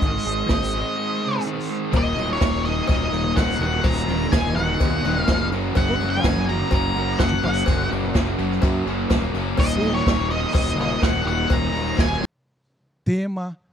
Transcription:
Already playing: D#5
0.01 G#1 G#2 D#3 G#3, kick, closed hi-hat
0.25 G#1 G#3, closed hi-hat
0.49 G#1 C4, kick, snare, closed hi-hat
0.73 G#2 D#3 G#3 D#4, closed hi-hat
0.97 G#3
1.22 C4
1.45 G#2 D#3 G#3
1.69 G#3
1.93 D#1 D#2 A#2 D#3 F#3 A#3 D#4, kick, ride, cowbell
1.97 D#5
2.15 D#1 D#2 A#2 A#3 D#4, ride
2.20 D#3 F#3
2.33 C#5
2.41 D#1 D#2 A#2 D#3 F#3 A#3 D#4, kick, snare, ride, cowbell
2.64 D#2 A#2 D#3 F#3 A#3 D#4 D#5, ride
2.87 D#1 D#2 A#2 D#3 F#3 A#3 D#4 D#5, kick, ride, cowbell
3.12 D#1 D#2 A#2 D#3 F#3 A#3 D#4, ride
3.35 D#1 D#2 A#2 D#3 F#3 F#5, kick, snare, ride, cowbell
3.39 A#3 D#4
3.59 D#1 D#2 A#2 A#3 D#4 F#5, ride
3.63 D#3 F#3
3.84 D#1 D#2 A#2 D#3 F#3 A#3 D#4 A#5, kick, ride, cowbell
4.06 D#1 D#2 A#2 F#3 A#3 D#4, ride
4.11 D#3
4.32 D#1 D#2 A#2 D#3 F#3 A#3 D#4 G#5, kick, snare, ride, cowbell
4.55 D#1 D#2 A#2 D#3 F#3 A#3 D#4 F#5, ride
4.80 D#2 A#2 D#3 F#3 A#3 D#4, kick, ride, cowbell
5.03 D#1 D#2 A#2 D#3 F#3 A#3 D#4, ride
5.18 F5
5.27 F1 D#2 A#2 D#3 F#3 A#3 D#4, kick, snare, ride, cowbell
5.51 F#1 F#2 C#3 F#3 A#3 C#4 F#4, ride
5.75 F#1 F#2 C#3 F#3 A#3 C#4 F#4 F#5, kick, ride, cowbell
5.99 F#1 F#2 C#3 C#4 F#4, ride
6.03 F#3 A#3
6.10 G#5
6.24 F#1 F#2 C#3 F#3 A#3 C#4 F#4, kick, snare, ride, cowbell
6.47 F#2 C#3 C#4 F#4 A#5, ride
6.51 F#3 A#3
6.71 F#1 F#2 C#3 F#3 A#3 C#4 F#4 A#5, kick, ride, cowbell
6.95 F#1 F#2 C#3 F#3 A#3 C#4 F#4, ride
7.18 F#1 F#2 C#3 F#3 A#3 C#4 F#5, kick, snare, ride, cowbell
7.23 F#4
7.43 F#1 F#2 C#3 F#3 A#3 C#4 F#4 F#5, ride
7.66 F#1 F#2 C#3 F#3 A#3 C#4 F#4, kick, ride, cowbell
7.89 F#1 F#2 C#3 F#3 A#3 C#4 F#4, ride
8.14 F#1 F#2 C#3 F#3 A#3 C#4 F#4, kick, snare, ride, cowbell
8.38 F#1 F#2 C#3 F#3 A#3 C#4 F#4, ride
8.52 snare
8.62 F#2 C#3 F#3 A#3 C#4 F#4, kick, ride, cowbell
8.85 F#1 F#2 C#3 A#3 C#4 F#4, ride
8.89 F#3
9.10 D#1 F#2 C#3 F#3 A#3 C#4 F#4, kick, snare, ride, cowbell
9.33 F#1 F#2 C#3 A#3 C#4 F#4, ride
9.37 F#3
9.57 D#1 D#2 A#2 D#3 F#3 A#3 D#4 D#5, kick, crash, cowbell
9.80 D#1 D#2 A#2 D#3 A#3 D#4, ride
9.86 D#3 F#3
9.95 C#5
10.06 D#1 D#2 A#2 D#3 F#3 A#3 D#4, kick, snare, ride, cowbell
10.30 D#2 A#2 D#3 F#3 A#3 D#4 D#5, ride
10.53 D#1 D#2 A#2 D#3 F#3 A#3 D#4 D#5, kick, ride, cowbell
10.75 D#1 D#2 A#2 A#3 D#4, ride
10.80 D#3 F#3 D#5
11.01 D#1 D#2 A#2 D#3 F#3 A#3 F#5, kick, snare, ride, cowbell
11.06 D#4
11.24 D#1 D#2 A#2 D#3 A#3 D#4, ride
11.28 D#3 F#3 F#5
11.50 D#1 D#2 A#2 D#3 F#3 A#3 D#4 A#5, kick, ride, cowbell
11.72 D#1 D#2 A#2 D#3 D#4, ride
11.76 D#3 F#3 A#3
11.97 D#1 D#2 A#2 D#3 F#3 A#3 D#4 G#5, kick, snare, ride, cowbell
12.19 D#1 D#2 A#2 F#3 A#3 D#4

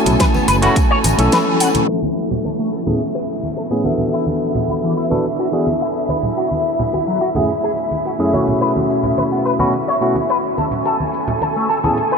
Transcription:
Already playing: A3 C#4 E4 F#4 A4 G#5
0.06 B1, closed hi-hat, tambourine, high bongo, low conga
0.19 B4, kick, snare, closed hi-hat, tambourine
0.34 B3, snare, tambourine, high conga
0.48 F#1 B4, open hi-hat, tambourine
0.62 A3 C#4 E4 F#4 B4, closed hi-hat, tambourine, high bongo, low conga
0.76 kick, closed hi-hat, tambourine
0.91 C#5
1.04 A1, open hi-hat, tambourine, high conga
1.18 B1 A3 C#4 E4 A4, closed hi-hat, tambourine, high bongo
1.32 B4, snare, closed hi-hat, tambourine
1.60 F#5, open hi-hat, tambourine
1.74 closed hi-hat, tambourine, high bongo, high conga, low conga
1.88 E4 A4 E5, tambourine, downlifter
2.03 high conga
2.16 tambourine, shaker
2.31 closed hi-hat, tambourine, high bongo, low conga
2.45 A4, closed hi-hat, tambourine, high conga
2.59 A3
2.72 A4, tambourine
2.86 A2 B3 C#4 E4 G#4 A4, closed hi-hat, tambourine, high conga, low conga
3.01 closed hi-hat
3.15 B4
3.28 tambourine, shaker
3.43 closed hi-hat, tambourine, high conga
3.56 A4, closed hi-hat, tambourine, shaker
3.70 A2 B3 C#4 E4 G#4, high bongo
3.84 E3 B3 D4 F#4 A4 E5, tambourine, high conga, shaker
3.98 closed hi-hat, tambourine, low conga
4.13 E4, closed hi-hat, tambourine, shaker
4.27 high conga
4.41 shaker
4.55 closed hi-hat, tambourine, high bongo, low conga, shaker
4.68 E4, closed hi-hat, tambourine, high conga, shaker
4.83 E3
4.97 E4, tambourine, shaker
5.10 E3 B3 D4 E4 F#4 A4, closed hi-hat, tambourine, high conga, low conga
5.25 closed hi-hat, tambourine, shaker
5.39 F#4
5.52 E3 B3 D4 F#4 G#4, tambourine, shaker
5.67 closed hi-hat, tambourine, high bongo, high conga, shaker
5.81 E4, closed hi-hat, tambourine, shaker
5.95 shaker
6.08 B4, tambourine, high conga, shaker
6.23 closed hi-hat, tambourine, low conga, shaker
6.37 F#4, closed hi-hat, tambourine, shaker
6.51 high conga
6.65 tambourine, shaker
6.79 closed hi-hat, tambourine, high bongo, low conga, shaker
6.93 F#4, closed hi-hat, tambourine, high conga, shaker
7.07 F#3
7.21 F#4, tambourine, shaker
7.35 F#2 A3 C#4 E4 F#4 G#4, closed hi-hat, tambourine, high conga, low conga, shaker
7.49 closed hi-hat, tambourine, shaker
7.64 G#4
7.77 tambourine, shaker
7.91 closed hi-hat, tambourine, high conga, shaker
8.05 F#4, closed hi-hat, tambourine, shaker
8.19 F#2 A3 C#4 E4 G#4, high bongo, shaker
8.32 B2 A3 C#4 E4 F#4 C#5, tambourine, high conga, shaker
8.48 closed hi-hat, tambourine, low conga, shaker
8.61 B4, closed hi-hat, tambourine, shaker
8.76 tambourine, high conga
8.90 tambourine, shaker
9.03 closed hi-hat, tambourine, high bongo, low conga, shaker
9.17 B4, closed hi-hat, tambourine, high conga, shaker
9.31 B3, tambourine
9.45 B4, tambourine, shaker
9.59 B2 A3 C#4 E4 F#4 B4, closed hi-hat, tambourine, high conga, low conga, shaker
9.73 closed hi-hat, tambourine, shaker
9.87 C#5, tambourine
10.01 B2 A3 C#4 E4 F#4, tambourine, shaker
10.15 closed hi-hat, tambourine, high bongo, high conga, shaker
10.29 B4, closed hi-hat, tambourine, shaker
10.44 tambourine, shaker
10.57 A4, tambourine, high conga, shaker
10.71 closed hi-hat, tambourine, low conga, shaker
10.85 A4 G#5, closed hi-hat, tambourine, shaker
11.00 high conga
11.14 tambourine, shaker
11.28 closed hi-hat, tambourine, high bongo, low conga, shaker
11.41 A4, closed hi-hat, tambourine, high conga, shaker
11.56 A3
11.70 A4, tambourine, shaker
11.83 A2 B3 C#4 E4 G#4 A4, closed hi-hat, tambourine, high conga, low conga, shaker
11.98 closed hi-hat, tambourine, shaker
12.12 B4

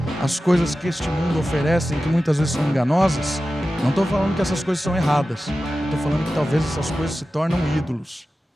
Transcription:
0.07 A1 A2 E3, snare, crash
0.23 muted distorted electric guitar stroke, muted fingered electric bass stroke
0.53 D2 D3 A3, kick
0.69 muted distorted electric guitar stroke, muted fingered electric bass stroke, crash
0.85 muted distorted electric guitar stroke, muted fingered electric bass stroke
1.00 E1 E2 B2 E3, kick
1.30 E1 E2 B2, snare, crash
1.46 A1 A2 E3, kick
1.61 E1 E2 B2
1.92 E1 E2 B2, kick, crash
2.08 muted distorted electric guitar stroke, muted fingered electric bass stroke
2.38 E1 E2 B2
2.54 A1 A2 E3, snare, tambourine, crash
2.70 muted distorted electric guitar stroke, muted fingered electric bass stroke
3.01 D2 D3 A3, kick
3.16 D2 D3 A3 D4, crash
3.62 A1 A2 E3 A3, kick
3.78 snare, tambourine, crash
4.08 E1 E2 B2 E3, kick
4.39 E1 E2 B2, kick, crash
4.54 muted distorted electric guitar stroke, muted fingered electric bass stroke
4.85 E1 E2 B2
5.00 A1 A2 E3, snare, tambourine, crash
5.17 muted distorted electric guitar stroke, muted fingered electric bass stroke
5.47 D2 D3 A3, kick
5.63 D2 D3 A3 D4, crash
6.10 A1 A2 E3 A3, kick
6.26 snare, tambourine, crash
6.56 E1 E2 B2 E3, kick
6.87 E1 E2 B2 E3, kick, snare, tambourine
7.50 E1 E2 B2 E3, kick, crash, tambourine

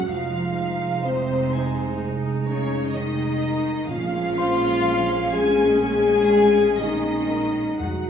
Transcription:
0.09 F1 F3 G#3 D#4 F4 F5
1.04 C3 C4 C5
1.53 G#5
2.47 C#3 C#4 C#5
2.94 D#3 D#5
2.98 D#4
3.88 A#1 A#2 F3 G#3 C#4 F4 F5
4.38 C5 C6
5.32 G#3 G#4 G#5
5.81 G#3 G#4 G#5
6.80 D#3 D#4 D#5
7.30 A#4 A#5
7.80 F1 F2 F#3 G#3 D#4 F#4 F#5

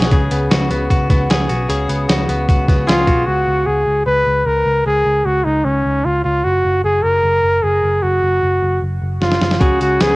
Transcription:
Already playing: C#3 B3 F#4 G#4
0.02 snare
0.11 C#2 C#3 G#4, kick, closed hi-hat
0.31 C#2 B3, closed hi-hat
0.51 C#2 F#4, snare, closed hi-hat
0.71 C#2 B3, closed hi-hat
0.90 C#2 F#4, kick, closed hi-hat
1.10 C#2 B3, kick, snare, closed hi-hat
1.30 C#2 G#4, snare, closed hi-hat
1.49 B1 F#4, closed hi-hat
1.69 C#2 C#3 G#4, closed hi-hat
1.89 C#2 B3, closed hi-hat
2.09 C#2 F#4, snare, closed hi-hat
2.29 C#2 B3, closed hi-hat
2.49 C#2 F#4, kick, closed hi-hat
2.68 C#2 B3, kick, snare, closed hi-hat
2.87 C#2 F4 G#4, snare, closed hi-hat
3.07 B1 F#4, kick, closed hi-hat
3.26 C#2 F#4
3.48 C#2
3.66 C#2 G#4
3.87 C#2
4.06 C#2 B4
4.27 C#2
4.46 C#2 A#4
4.66 C#2
4.86 C#2 G#4
5.06 C#2
5.25 C#2 F#4
5.45 C#2 D#4
5.64 C#2 C#4
5.85 C#2
6.05 C#2 F4
6.24 C#2 F4
6.44 F#1 F#4
6.65 F#1
6.84 F#1 G#4
7.03 F#1 A#4
7.23 F#1
7.43 F#1
7.63 F#1 G#4
7.83 F#1
8.03 F#1 F#4
8.22 F#1
8.43 F#1
8.62 F#1
8.82 F#1
9.02 F#1
9.21 F#1 F4, snare
9.32 snare
9.41 F#1, snare
9.51 snare
9.60 C#2 C#3 F#4 G#4, kick, closed hi-hat
9.80 C#2 F#4, closed hi-hat
10.00 C#2 B3 G#4, snare, closed hi-hat

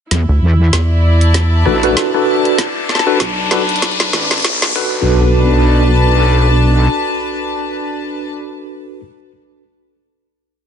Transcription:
0.11 E2 E4, kick, snare, closed hi-hat, riser
0.29 D2
0.42 E2
0.72 E2 D5, kick, snare, closed hi-hat
1.18 A5, closed hi-hat
1.34 kick, snare, closed hi-hat
1.66 A1 D4 F#4 A4 B4, cross-stick
1.83 D4 F#4 A4 B4, closed hi-hat
1.97 kick, snare, closed hi-hat
2.14 D4 F#4 A4 B4, cross-stick
2.45 closed hi-hat
2.58 D4, kick, snare, closed hi-hat
2.87 B4, snare
2.95 snare
2.99 snare
3.07 D4 F#4 A4 B4
3.20 B1, kick, snare, closed hi-hat
3.51 D4 F#4 A4 B4, snare
3.69 closed hi-hat
3.76 closed hi-hat
3.82 kick, snare, closed hi-hat
3.91 closed hi-hat
4.00 snare
4.13 A1, snare
4.31 snare, closed hi-hat
4.33 closed hi-hat
4.38 closed hi-hat
4.40 closed hi-hat
4.42 B1, snare, closed hi-hat
4.44 kick, closed hi-hat
4.62 snare
4.75 B1 D4 F#4 A4 B4, kick, crash, impact
4.88 B4
5.27 A5

